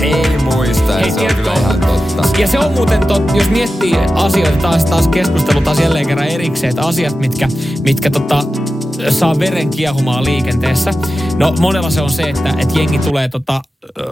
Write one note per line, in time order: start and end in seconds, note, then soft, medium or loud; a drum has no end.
0.00 0.11 C2 loud
0.00 1.26 E3 medium
0.00 1.26 G3 medium
0.00 0.64 A3 loud
0.00 1.78 A3 medium
0.00 1.78 C4 medium
0.00 0.65 D4 loud
0.00 1.28 D4 medium
0.00 0.66 E4 loud
0.00 0.78 G4 loud
0.00 0.68 A4 loud
0.12 0.50 C2 medium
0.12 0.48 A4 medium
0.12 0.48 C5 medium
0.12 0.48 E5 medium
0.12 cross-stick medium
0.12 high agogo medium
0.12 shaker medium
0.24 kick medium
0.24 clap loud
0.24 shaker medium
0.39 high agogo medium
0.39 shaker medium
0.50 0.76 A1 loud
0.50 0.75 A4 medium
0.50 0.75 C5 medium
0.50 0.75 E5 medium
0.50 shaker loud
0.64 0.96 A3 medium
0.64 0.96 D4 medium
0.64 0.97 E4 medium
0.64 0.78 A4 loud
0.64 shaker medium
0.77 0.92 G4 medium
0.77 0.91 E5 medium
0.77 kick loud
0.77 high agogo medium
0.77 shaker medium
0.92 1.03 B4 medium
0.92 1.03 G5 medium
0.92 shaker soft
1.03 1.18 A4 medium
1.03 1.17 F#5 medium
1.03 cross-stick loud
1.03 shaker loud
1.18 1.44 G4 medium
1.18 1.43 E5 medium
1.18 high agogo medium
1.18 shaker medium
1.30 1.82 F#3 medium
1.30 5.99 B3 medium
1.30 1.82 D#4 medium
1.30 kick loud
1.30 clap loud
1.30 shaker medium
1.44 high agogo medium
1.44 shaker medium
1.55 1.84 B1 loud
1.55 1.77 A3 medium
1.55 1.78 C4 medium
1.55 1.78 D#4 medium
1.55 1.79 F#4 loud
1.55 1.69 A4 medium
1.55 1.69 C5 medium
1.55 1.69 D#5 medium
1.55 open hi-hat medium
1.55 shaker medium
1.70 cross-stick loud
1.70 shaker medium
1.81 2.22 E2 loud
1.81 5.99 D3 medium
1.81 5.99 E3 medium
1.81 2.56 G3 loud
1.81 5.99 G3 medium
1.81 2.56 B3 loud
1.81 2.57 D4 loud
1.81 5.99 E4 medium
1.81 2.58 F#4 loud
1.81 1.95 G4 loud
1.81 1.95 D5 medium
1.81 1.95 E5 loud
1.81 kick loud
1.81 high agogo medium
1.81 shaker medium
1.97 shaker medium
2.09 shaker medium
2.23 2.60 B1 medium
2.23 2.58 G4 medium
2.23 2.58 D5 medium
2.23 2.59 E5 medium
2.23 cross-stick loud
2.23 high agogo medium
2.23 shaker medium
2.35 kick medium
2.35 clap loud
2.35 shaker medium
2.49 high agogo medium
2.49 shaker medium
2.61 2.87 E2 loud
2.61 2.85 G4 medium
2.61 2.86 D5 medium
2.61 2.86 E5 medium
2.61 cross-stick medium
2.61 shaker loud
2.74 3.06 G3 medium
2.74 3.07 B3 medium
2.74 3.07 D4 medium
2.74 3.08 F#4 loud
2.74 shaker medium
2.87 3.27 D2 loud
2.87 3.25 G4 medium
2.87 3.25 D5 medium
2.87 3.25 E5 loud
2.87 kick loud
2.87 high agogo medium
2.87 shaker medium
3.02 cross-stick loud
3.02 shaker soft
3.12 3.77 G3 loud
3.12 3.78 B3 medium
3.12 3.79 D4 medium
3.12 3.79 G4 loud
3.12 shaker loud
3.28 3.40 B1 medium
3.28 3.39 G4 medium
3.28 3.39 D5 medium
3.28 3.39 E5 medium
3.28 high agogo medium
3.28 shaker medium
3.40 kick loud
3.40 clap loud
3.40 shaker medium
3.55 high agogo medium
3.55 shaker medium
3.66 open hi-hat medium
3.66 shaker medium
3.81 cross-stick loud
3.81 shaker soft
3.91 4.32 E2 loud
3.91 4.66 G3 loud
3.91 4.67 B3 loud
3.91 4.68 D4 loud
3.91 4.68 F#4 loud
3.91 4.05 G4 loud
3.91 4.05 D5 medium
3.91 4.06 E5 loud
3.91 kick loud
3.91 high agogo medium
3.91 shaker medium
4.07 shaker medium
4.19 shaker medium
4.33 4.71 E2 loud
4.33 4.69 G4 medium
4.33 4.69 D5 medium
4.33 4.69 E5 medium
4.33 cross-stick loud
4.33 high agogo medium
4.33 shaker medium
4.45 kick medium
4.45 clap loud
4.45 shaker medium
4.60 high agogo medium
4.60 shaker medium
4.71 4.97 E2 loud
4.71 4.96 G4 medium
4.71 4.96 D5 medium
4.71 4.96 E5 medium
4.71 shaker loud
4.85 5.17 G3 medium
4.85 5.17 B3 medium
4.85 5.18 D4 medium
4.85 5.19 E4 loud
4.85 shaker medium
4.98 5.12 E3 loud
4.98 kick loud
4.98 high agogo medium
4.98 shaker medium
5.13 cross-stick loud
5.13 shaker soft
5.23 5.38 E2 loud
5.23 5.67 G3 medium
5.23 5.68 B3 medium
5.23 5.68 D4 medium
5.23 5.69 A4 medium
5.23 cross-stick loud
5.23 shaker loud
5.39 high agogo medium
5.39 shaker medium
5.51 5.65 E2 loud
5.51 kick loud
5.51 clap loud
5.51 shaker medium
5.65 high agogo medium
5.65 shaker medium
5.75 5.91 D2 medium
5.75 5.98 G3 medium
5.75 5.99 B3 medium
5.75 5.99 D4 medium
5.75 5.90 G4 medium
5.75 6.00 A4 loud
5.75 5.90 D5 medium
5.75 5.90 E5 medium
5.75 open hi-hat medium
5.75 shaker medium
5.91 cross-stick loud
5.91 shaker medium
6.02 6.35 C3 loud
6.02 10.21 C3 medium
6.02 9.68 E3 medium
6.02 9.68 G3 medium
6.02 6.35 A3 medium
6.02 10.21 A3 medium
6.02 6.36 D4 medium
6.02 9.68 E4 medium
6.02 6.36 E4 loud
6.02 6.37 G4 loud
6.02 shaker medium
6.18 shaker soft
6.30 shaker medium
6.43 6.84 C3 medium
6.43 6.85 A3 medium
6.43 6.85 D4 medium
6.43 6.86 E4 medium
6.43 6.86 F#4 medium
6.43 shaker soft
6.56 shaker medium
6.71 shaker medium
6.83 shaker medium
6.95 7.80 C3 medium
6.95 7.80 A3 medium
6.95 7.81 D4 medium
6.95 7.81 E4 medium
6.95 7.82 G4 medium
6.95 shaker soft
7.09 shaker medium
7.23 shaker soft
7.35 shaker medium
7.50 shaker medium
7.61 shaker medium
7.76 shaker soft
7.87 shaker medium
8.02 shaker soft
8.13 8.45 C3 loud
8.13 8.46 A3 loud
8.13 8.46 D4 loud
8.13 8.47 E4 medium
8.13 8.47 F#4 loud
8.13 shaker medium
8.29 shaker soft
8.40 shaker medium
8.53 8.95 C3 medium
8.53 8.96 A3 medium
8.53 8.96 D4 medium
8.53 8.97 E4 medium
8.53 8.97 G4 medium
8.53 shaker medium
8.67 shaker medium
8.81 shaker medium
8.93 shaker medium
9.06 9.38 C3 medium
9.06 9.38 A3 medium
9.06 9.39 D4 medium
9.06 9.39 E4 medium
9.06 9.40 A4 medium
9.06 shaker soft
9.19 shaker medium
9.34 shaker soft
9.44 9.71 C3 medium
9.44 9.72 A3 medium
9.44 9.72 D4 medium
9.44 9.73 E4 medium
9.44 9.73 G4 medium
9.44 shaker loud
9.60 shaker medium
9.72 10.24 F#3 medium
9.72 13.10 B3 medium
9.72 10.24 D#4 medium
9.72 shaker medium
9.86 shaker medium
9.97 10.19 B2 medium
9.97 10.20 A3 medium
9.97 10.20 C4 medium
9.97 10.20 D#4 medium
9.97 10.21 F#4 medium
9.97 shaker medium
10.12 shaker soft
10.23 12.31 E2 medium
10.23 13.10 D3 medium
10.23 13.10 E3 medium
10.23 10.56 G3 loud
10.23 13.10 G3 medium
10.23 10.56 B3 loud
10.23 10.57 D4 loud
10.23 13.10 E4 medium
10.23 10.58 F#4 loud
10.23 shaker medium
10.39 shaker medium
10.51 shaker medium
10.64 10.70 F#3 medium
10.64 11.06 B3 medium
10.64 11.07 D4 medium
10.64 11.07 F#4 medium
10.64 cross-stick medium
10.64 shaker soft
10.70 11.09 G3 medium
10.77 shaker medium
10.92 shaker medium
11.03 cross-stick medium
11.03 shaker medium
11.17 12.01 G3 medium
11.17 12.02 B3 medium
11.17 12.02 D4 medium
11.17 12.03 F#4 loud
11.17 shaker medium
11.30 shaker medium
11.44 cross-stick medium
11.44 shaker soft
11.56 shaker medium
11.71 shaker medium
11.82 shaker medium
11.97 shaker soft
12.08 shaker medium
12.23 cross-stick medium
12.23 shaker soft
12.34 13.10 E2 medium
12.34 12.66 G3 loud
12.34 12.67 B3 loud
12.34 12.68 D4 loud
12.34 12.68 F#4 loud
12.34 riser medium
12.34 shaker medium
12.50 shaker soft
12.62 shaker medium
12.75 12.81 F#3 medium
12.75 13.10 B3 medium
12.75 13.10 D4 medium
12.75 13.10 F#4 medium
12.75 cross-stick medium
12.75 shaker soft
12.81 13.10 G3 medium
12.88 shaker medium
13.02 shaker medium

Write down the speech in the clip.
No ei muista, Hei, se on tiedätkö- kyllä ihan totta. Ja se on muuten, tot, jos miettii asioita, taas, taas keskustelu taas jälleen kerran erikseen, että asiat, mitkä, mitkä tota, saa veren kiehumaan liikenteessä. No monella se on se, että, että jengi tulee tota,